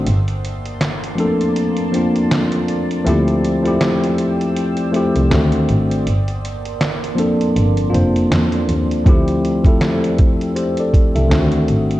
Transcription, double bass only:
X:1
M:4/4
L:1/16
Q:"Swing 16ths" 1/4=80
K:Dm
V:1 name="Double bass" clef=bass
G,,,6- G,,, z8 z | D,,4 z6 z C,, D,,2 ^G,,,2 | G,,,6- G,,, z G,,,2 F,,,2 E,,2 _E,,2 | D,,4 z6 z C,, D,,2 ^G,,,2 |]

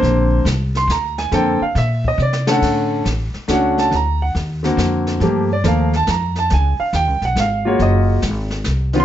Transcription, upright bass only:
X:1
M:3/4
L:1/8
Q:"Swing" 1/4=139
K:Dphr
V:1 name="Upright bass" clef=bass
B,,,2 C,,2 D,,2 | F,, z B,,2 C,2 | A,,2 A,,, z ^C,,2 | D,,2 E,,2 ^E,,2 |
G,,2 E,,2 F,,2 | _D,, z (3E,, D,, _C,, _A,,,2 | _G,,,2 _A,,,2 C,,2 |]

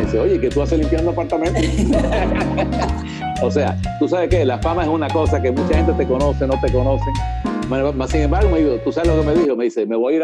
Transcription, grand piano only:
X:1
M:4/4
L:1/8
Q:"Swing" 1/4=126
K:Dblyd
V:1 name="Grand piano"
d3 e2 f c z | e3 f2 _g e z | f3 g2 a f z | _g3 a2 b g z |
z2 f d3 e d |]
V:2 name="Grand piano"
z8 | [F,A,_C=D] [_G,=A,=CE]4 z3 | z6 z [F,_G,B,D]- | [F,_G,B,D]2 z4 z [A,B,EF] |
z6 z [A,CDF] |]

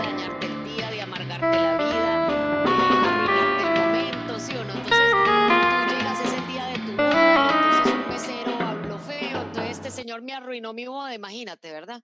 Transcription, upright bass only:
X:1
M:3/4
L:1/8
Q:"Swing" 1/4=161
K:Gdor
V:1 name="Upright bass" clef=bass
G,,,2 D,,2 =B,,,2 | C,,2 F,,2 E,,2 | D,,2 ^B,,,2 ^G,,,2 | G,,,2 A,,,2 B,,,2 |
C,,2 ^C,,2 _E,,2 | F,,2 (3A,, F,, E,, F,,2 | A,,2 G,,2 F,,2 | [K:Bbm] z6 |
z6 |]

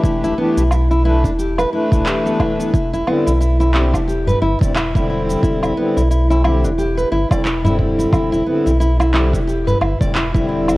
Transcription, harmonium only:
X:1
M:4/4
L:1/16
Q:"Swing 16ths" 1/4=89
K:Em
V:1 name="Harmonium"
[E,A,DG]2 [E,A,DG] z3 [E,A,DB] z3 [E,A,DB]6 | z2 [D,G,CE] z3 [D,G,CG] z4 [D,G,CE] z [D,G,CE]3- | [D,G,CE]2 [D,G,CE] z3 [D,G,CG] z4 [D,G,CE] z [D,G,CE]3- | [D,G,CE]2 [D,G,CE] z3 [D,G,CG] z4 [D,G,CE] z [D,G,CE]3 |]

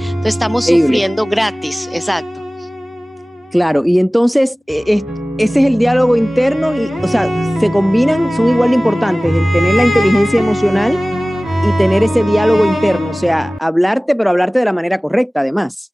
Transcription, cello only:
X:1
M:4/4
L:1/8
Q:1/4=53
K:F#m
V:1 name="Cello"
^E2 F4 z2 | [K:C#m] z2 C2 F E3 | G2 F2 E D3 |]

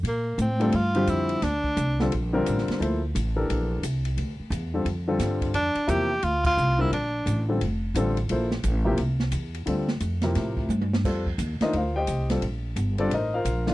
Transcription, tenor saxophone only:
X:1
M:4/4
L:1/8
Q:"Swing" 1/4=175
K:Bblyd
V:1 name="Tenor saxophone"
B,2 C2 F2 E2 | D4 z4 | z8 | z8 |
D2 G2 F F2 E | D3 z4 z | z8 | z8 |
[K:Fmix] z8 | z8 |]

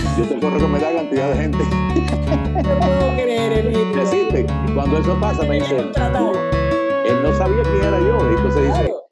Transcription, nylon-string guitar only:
X:1
M:4/4
L:1/16
Q:1/4=81
K:Dlyd
V:1 name="Nylon-string guitar" clef=bass
C, A, F, F, F D C, A, F, F, F D C, A, F, F, | F D C, A, F, F, F D C, A, F, F, F D C, A, | B,, G, E, E, E C B,, G, E, E, E C B,, G, E, E, |]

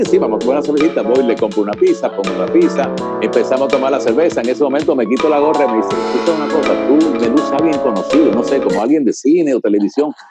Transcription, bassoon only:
X:1
M:4/4
L:1/16
Q:"Swing 16ths" 1/4=82
K:Bm
V:1 name="Bassoon" clef=bass
F,,4 C, C,2 z4 z F,, A,, z ^B,, | B,,4 F,, F,,2 z4 z D,, D,, z G,, | F,,2 z ^G,,3 F,,2 C, C,2 z F,,4 |]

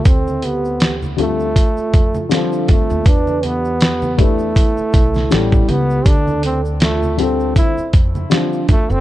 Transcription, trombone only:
X:1
M:4/4
L:1/16
Q:"Swing 16ths" 1/4=80
K:Ddor
V:1 name="Trombone"
C2 B,3 z A,6 F,2 A,2 | D2 B,4 A,6 G,2 B,2 | D2 C2 A,2 C2 E2 z2 F,2 A, C |]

